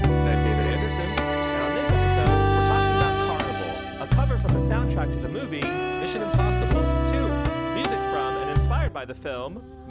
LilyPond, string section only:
\new Staff \with { instrumentName = "String section" } { \time 6/8 \key c \lydian \tempo 4. = 54 << { <a' fis'' b''>2. | <g' e'' g''>2. | e''2.~ | e''2. | } \\ { d''2.~ | d''2. | d''2.~ | d''2. | } >> }